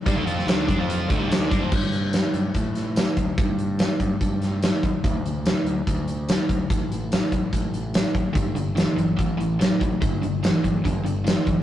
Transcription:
<<
  \new Staff \with { instrumentName = "Overdriven electric guitar" } { \clef bass \time 4/4 \key d \major \tempo 4 = 145 <g d'>16 <d a>16 <f c' f'>8 <d a d'>8 <g d'>16 <f c' f'>8. <d a>16 <c g>16 <d a d'>8 <g d'>16 <f c'>16 | r1 | r1 | r1 |
r1 | <g, d>8 <g, d>8 <g, e>8 <g, e>8 <a, e>8 <a, e>8 <a, fis>8 <a, fis>8 | <g, d>8 <g, d>8 <g, e>8 <g, e>8 <g, d>8 <g, d>8 <g, e>8 <g, e>8 | }
  \new Staff \with { instrumentName = "Fingered electric bass" } { \clef bass \time 4/4 \key d \major g,16 d,16 f,8 d,8 g,16 f,8. d,16 c,16 d,8 g,16 f,16 | g,4. g,8 a,4. d,8 | g,4. g,8 g,4. dis,16 r16 | d,4. d,8 d,4. d,8 |
a,,4. a,,8 a,,4. a,,16 r16 | g,,4. g,,8 a,,4. a,,8 | g,,4. g,,8 g,,4. g,,16 r16 | }
  \new DrumStaff \with { instrumentName = "Drums" } \drummode { \time 4/4 <hh bd>8 hh16 sn16 <hh sn tamb>8 <hh bd>8 hh8 <hh bd>8 <hh sn tamb>8 <hh bd>8 | <cymc bd>8 hh8 <hh sn tamb>8 hh8 <hh bd>8 <hh sn>8 <hh sn tamb>8 <hh bd>8 | <hh bd>8 hh8 <hh sn tamb>8 <hh bd>8 <hh bd>8 <hh sn>8 <hh sn tamb>8 <hh bd>8 | <hh bd>8 hh8 <hh sn tamb>8 hh8 <hh bd>8 hh8 <hh sn tamb>8 <hh bd>8 |
<hh bd>8 hh8 <hh sn tamb>8 <hh bd>8 <hh bd>8 hh8 <hh sn tamb>8 <hh bd>8 | <hh bd>8 hh8 <hh sn tamb>8 hh8 <hh bd>8 hh8 <hh sn tamb>8 <hh bd>8 | <hh bd>8 hh8 <hh sn tamb>8 <hh bd>8 <hh bd>8 hh8 <hh sn tamb>8 <hh bd>8 | }
>>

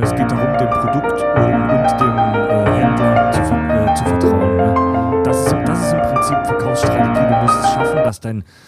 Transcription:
\new Staff \with { instrumentName = "Grand piano" } { \time 2/4 \key bes \major \tempo 4 = 90 << { r4 d'''8 r8 | r4 ees'''8 r8 | r8. f''16 r8. g''16 | r4 c'''8 r8 |
r4 d'''8 r8 | r4 ees'''8 r8 | } \\ { bes,,16 bes16 d''16 f''8 f''16 bes'16 d''16 | bes,,16 bes16 ees''16 g''8 g''16 bes'16 ees''16 | bes,,16 bes16 d''8 ees,16 bes16 ees''8 | f,16 a16 c''16 f''8 f''16 a'16 c''16 |
bes,,16 bes16 d''16 f''8 f''16 bes'16 d''16 | bes,,16 bes16 ees''16 g''8 g''16 bes'16 ees''16 | } >> }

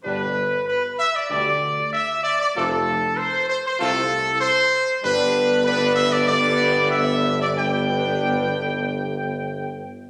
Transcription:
<<
  \new Staff \with { instrumentName = "Trumpet section" } { \time 4/4 \key g \major \tempo 4 = 96 b'4 b'8 e''16 d''16 d''4 e''8 d''16 d''16 | a'4 c''8 c''16 c''16 a'4 c''4 | b'4 b'8 e''16 d''16 d''4 e''8. d''16 | g''2.~ g''8 r8 | }
  \new Staff \with { instrumentName = "French horn section" } { \time 4/4 \key g \major <g d'>8 r4. <g d'>8 r4. | <c' f'>8 r4. <c' f'>8 r4. | <b d'>4 <b d'>4 <b d'>2 | <b d'>2.~ <b d'>8 r8 | }
  \new Staff \with { instrumentName = "Trombone section" } { \clef bass \time 4/4 \key g \major <b, g>8 r4. <b, g>8 r4. | <c a>8 r4. <c a>8 r4. | <g, g>4 <g, g>4 <g, g>2 | <g, g>2.~ <g, g>8 r8 | }
  \new Staff \with { instrumentName = "Tuba" } { \clef bass \time 4/4 \key g \major g,,4 r4 d,4 r4 | f,,4 r4 c,4 r4 | g,,1~ | g,,2.~ g,,8 r8 | }
>>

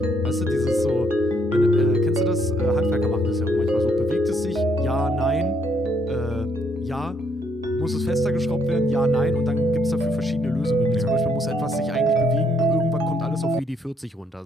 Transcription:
<<
  \new Staff \with { instrumentName = "Marimba" } { \time 7/8 \key e \major \tempo 4 = 140 ais'4 aes'8 c''16 aes'16 ais'8 aes'4 | eis'8 g'8 ais'8 cis''4 b'8. gis'16 | ais'4 aes'8 c''16 aes'16 ais'8 aes'4 | dis''8 cis''16 e''16 fis''8 e''8 cis''8 b'8 a'8 |
a'4 gis'4 r4. | fis'4 b'4 cis''16 b'16 a'8 b'16 b'16 | a'4 b'4 d''4. | b'4 e''4 fis''8 d''8 e''16 e''16 |
dis''4 e''4 gis''4 e''16 cis''16 | }
  \new Staff \with { instrumentName = "Marimba" } { \time 7/8 \key e \major f,8 ees'8 f'8 ees'8 f'8 ees'8 aes8 | gis,8 dis'8 eis'8 dis'8 e,8 gis8 <gis dis'>8 | f,8 ees'8 f'8 ees'8 f'8 ees'8 aes8 | e,8 cis'8 dis'8 cis'8 dis'8 cis'8 gis8 |
e,8 b8 cis'8 b8 cis'8 b8 fis'8 | fis,8 a8 cis8 a8 cis8 a8 cis8 | fis,8 a8 e8 a8 e8 a8 e8 | b,8 gis8 gis'8 gis8 d'8 gis8 gis'8 |
b,8 e8 e'8 e8 cis'8 e8 e'8 | }
>>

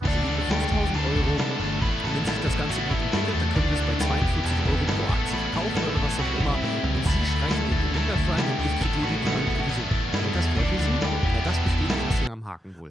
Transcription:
<<
  \new Staff \with { instrumentName = "Lead electric guitar" } { \time 4/4 \key d \mixolydian \tempo 4 = 137 <d' d''>4 <g' g''>4 <a' a''>4 <a' a''>4 | <b' b''>8 <a' a''>8 <a' a''>4 <fis' fis''>8 <e' e''>4 r8 | <d' d''>4 <g' g''>4 <a' a''>4 <a' a''>4 | <b' b''>8 <a' a''>8 <a' a''>4 <fis' fis''>8 <e' e''>4 r8 |
<b' b''>4 <a' a''>4 <a' a''>4 <g' g''>4 | <a' a''>8 <fis' fis''>4. r2 | <d' d''>4 <g' g''>4 <a' a''>4 <a' a''>4 | }
  \new Staff \with { instrumentName = "Distorted electric guitar" } { \time 4/4 \key d \mixolydian <d e a d' a'>8 <a d' a'>8 <e a d' a'>8 <d e a d' a'>8 <e a d' a'>8 <d e a d' a'>8 <e a d' a'>8 <a d' a'>8 | <a b e' a'>8 <b e' a'>8 <a b e' a'>8 <a b e' a'>8 <a b e' a'>8 <a b e' a'>8 <a b e' a'>8 <b e' a'>8 | <d e a d' a'>8 <a d' a'>8 <e a d' a'>8 <e b e' g'>8 <e b e' g'>8 <e b e' g'>8 <e b e' g'>8 <a b e' a'>8 | <a b e' a'>8 <b e' a'>8 <a b e' a'>8 <a b e' a'>8 <c g c' e' g'>8 <c g c' e' g'>8 <g c' e' g'>8 <c' e' g'>8 |
<d e a e' a'>8 <a e' a'>8 <e a e' a'>8 <d e a e' a'>8 <e a e' a'>8 <d e a e' a'>8 <e a e' a'>8 <a e' a'>8 | <a b e' a'>8 <b e' a'>8 <a b e' a'>8 <a b e' a'>8 <a b e' a'>8 <a b e' a'>8 <a b e' a'>8 <b e' a'>8 | <d e a d' a'>8 <a d' a'>8 <e a d' a'>8 <e b e' g'>8 <e b e' g'>8 <e b e' g'>8 <e b e' g'>8 <a b e' a'>8 | }
  \new Staff \with { instrumentName = "Distorted electric guitar" } { \time 4/4 \key d \mixolydian <d e a d' a'>2 <d e a d' a'>2 | <a b e' a'>2 <a b e' a'>2 | <d e a d' a'>4. <e b e' g'>2 <a b e' a'>8~ | <a b e' a'>4. <a b e' a'>8 <c g c' e' g'>2 |
<d e a e' a'>2 <d e a e' a'>2 | <a b e' a'>2 <a b e' a'>2 | <d e a d' a'>4. <e b e' g'>2 <a b e' a'>8 | }
  \new Staff \with { instrumentName = "Picked electric bass" } { \clef bass \time 4/4 \key d \mixolydian d,8 d,8 d,8 d,8 d,8 d,8 c8 g,,8 | a,,8 a,,8 a,,8 a,,8 a,,8 a,,8 g,8 e,8 | d,8 d,8 d,8 e,,8 e,,8 e,,8 g,,8 a,,8 | a,,8 a,,8 a,,8 a,,8 c,8 c,8 a,8 cis,8 |
d,8 d,8 d,8 d,8 d,8 d,8 c8 d,8 | a,,8 a,,8 a,,8 a,,8 a,,8 a,,8 g,8 e,8 | d,8 d,8 d,8 e,,8 e,,8 e,,8 b,,8 a,,8 | }
  \new DrumStaff \with { instrumentName = "Drums" } \drummode { \time 4/4 <cymc bd>8 <cymc sn>8 <cymc sn>8 <cymc bd>8 cymc16 sn16 <cymc bd>8 <cymc sn>8 cymc8 | <cymc bd>8 <cymc sn>8 <cymc sn>8 <cymc bd>8 cymc8 <cymc bd>8 <cymc sn>8 cymc8 | <cymc bd>8 cymc8 <cymc sn>8 <cymc bd>8 cymc16 sn16 <cymc bd>8 <cymc sn>8 <cymc bd>8 | cymc8 <cymc sn>8 <cymc sn>8 <cymc bd>8 cymc16 sn16 <cymc bd>8 sn8 toml16 tomfh16 |
<cymc bd>8 cymc8 <cymc sn>8 <cymc bd>8 cymc16 sn16 <cymc bd>8 <cymc sn>8 cymc8 | <cymc bd>8 <cymc sn>8 <cymc sn>8 <cymc bd>8 cymc8 <cymc bd>8 <cymc sn>8 cymc8 | <cymc bd>8 <cymc sn>8 <cymc sn>8 <cymc bd>8 cymc8 <cymc bd>8 <cymc sn>8 <cymc bd>8 | }
>>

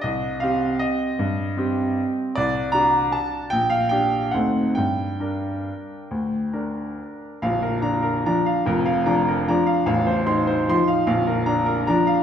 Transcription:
\new Staff \with { instrumentName = "Grand piano" } { \time 3/4 \key g \minor \tempo 4 = 149 << { ees''4 f''4 ees''4~ | ees''2~ ees''8 r8 | d''4 bes''4 a''4 | g''8 f''8 g''4 fis''4 |
g''2.~ | g''2~ g''8 r8 | \key bes \major f''8 bes'8 bes''8 bes'8 bes''8 f''8 | bes'8 f''8 bes''8 bes'8 bes''8 f''8 |
f''8 c''8 c'''8 c''8 c'''8 f''8 | f''8 bes'8 bes''8 bes'8 bes''8 f''8 | } \\ { c,4 <c' g'>2 | g,4 <c' g'>2 | c,4 <d' fis'>2 | bes,,4 <d' g'>4 <d, c' ees' a'>4 |
g,4 <d' bes'>2 | d,4 <d' bes'>2 | <bes,,, bes,,>4 d'4 <f d'>4 | <f,, f,>4 <f d'>4 <f d'>4 |
<a,,, a,,>4 ees'4 <f ees'>4 | <bes,,, bes,,>4 d'4 <f d'>4 | } >> }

